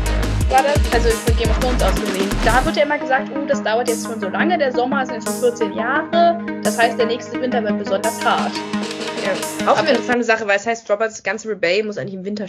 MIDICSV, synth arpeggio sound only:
0, 0, Header, 1, 2, 480
1, 0, Start_track
1, 0, Tempo, 346821
1, 1765, Time_signature, 4, 2, 24, 8
1, 14024, End_track
2, 0, Start_track
2, 0, Title_t, "Synth arpeggio sound"
2, 0, Program_c, 0, 84
2, 85, Note_on_c, 0, 63, 81
2, 194, Note_off_c, 0, 63, 0
2, 324, Note_on_c, 0, 56, 107
2, 433, Note_off_c, 0, 56, 0
2, 804, Note_on_c, 0, 63, 85
2, 870, Note_off_c, 0, 63, 0
2, 1044, Note_on_c, 0, 56, 73
2, 1110, Note_off_c, 0, 56, 0
2, 1284, Note_on_c, 0, 63, 74
2, 1394, Note_off_c, 0, 63, 0
2, 1524, Note_on_c, 0, 56, 104
2, 1633, Note_off_c, 0, 56, 0
2, 2004, Note_on_c, 0, 63, 81
2, 2069, Note_off_c, 0, 63, 0
2, 2243, Note_on_c, 0, 56, 78
2, 2309, Note_off_c, 0, 56, 0
2, 2484, Note_on_c, 0, 63, 80
2, 2593, Note_off_c, 0, 63, 0
2, 2724, Note_on_c, 0, 56, 101
2, 2833, Note_off_c, 0, 56, 0
2, 3204, Note_on_c, 0, 56, 74
2, 3313, Note_off_c, 0, 56, 0
2, 3444, Note_on_c, 0, 56, 78
2, 3510, Note_off_c, 0, 56, 0
2, 3685, Note_on_c, 0, 56, 98
2, 3794, Note_off_c, 0, 56, 0
2, 4165, Note_on_c, 0, 63, 79
2, 4230, Note_off_c, 0, 63, 0
2, 4405, Note_on_c, 0, 56, 78
2, 4470, Note_off_c, 0, 56, 0
2, 4644, Note_on_c, 0, 63, 80
2, 4754, Note_off_c, 0, 63, 0
2, 4885, Note_on_c, 0, 56, 101
2, 4994, Note_off_c, 0, 56, 0
2, 5365, Note_on_c, 0, 63, 73
2, 5430, Note_off_c, 0, 63, 0
2, 5605, Note_on_c, 0, 56, 79
2, 5670, Note_off_c, 0, 56, 0
2, 5845, Note_on_c, 0, 63, 76
2, 5954, Note_off_c, 0, 63, 0
2, 6086, Note_on_c, 0, 56, 99
2, 6194, Note_off_c, 0, 56, 0
2, 6564, Note_on_c, 0, 63, 78
2, 6630, Note_off_c, 0, 63, 0
2, 6804, Note_on_c, 0, 56, 72
2, 6870, Note_off_c, 0, 56, 0
2, 7044, Note_on_c, 0, 63, 73
2, 7153, Note_off_c, 0, 63, 0
2, 7284, Note_on_c, 0, 56, 96
2, 7393, Note_off_c, 0, 56, 0
2, 7764, Note_on_c, 0, 63, 77
2, 7829, Note_off_c, 0, 63, 0
2, 8003, Note_on_c, 0, 56, 78
2, 8069, Note_off_c, 0, 56, 0
2, 8244, Note_on_c, 0, 63, 75
2, 8353, Note_off_c, 0, 63, 0
2, 8483, Note_on_c, 0, 56, 101
2, 8593, Note_off_c, 0, 56, 0
2, 8964, Note_on_c, 0, 63, 77
2, 9030, Note_off_c, 0, 63, 0
2, 9204, Note_on_c, 0, 56, 69
2, 9270, Note_off_c, 0, 56, 0
2, 9445, Note_on_c, 0, 63, 81
2, 9554, Note_off_c, 0, 63, 0
2, 9684, Note_on_c, 0, 56, 105
2, 9793, Note_off_c, 0, 56, 0
2, 10165, Note_on_c, 0, 63, 76
2, 10230, Note_off_c, 0, 63, 0
2, 10404, Note_on_c, 0, 56, 80
2, 10470, Note_off_c, 0, 56, 0
2, 10644, Note_on_c, 0, 56, 76
2, 10754, Note_off_c, 0, 56, 0
2, 10884, Note_on_c, 0, 59, 74
2, 11048, Note_off_c, 0, 59, 0
2, 11123, Note_on_c, 0, 63, 97
2, 11189, Note_off_c, 0, 63, 0
2, 11364, Note_on_c, 0, 63, 82
2, 11430, Note_off_c, 0, 63, 0
2, 11605, Note_on_c, 0, 56, 74
2, 11670, Note_off_c, 0, 56, 0
2, 11845, Note_on_c, 0, 63, 78
2, 11954, Note_off_c, 0, 63, 0
2, 12085, Note_on_c, 0, 56, 98
2, 12194, Note_off_c, 0, 56, 0
2, 12565, Note_on_c, 0, 63, 73
2, 12630, Note_off_c, 0, 63, 0
2, 12805, Note_on_c, 0, 56, 74
2, 12870, Note_off_c, 0, 56, 0
2, 13044, Note_on_c, 0, 63, 69
2, 13154, Note_off_c, 0, 63, 0
2, 13284, Note_on_c, 0, 56, 99
2, 13393, Note_off_c, 0, 56, 0
2, 13763, Note_on_c, 0, 63, 75
2, 13829, Note_off_c, 0, 63, 0
2, 14024, End_track
0, 0, End_of_file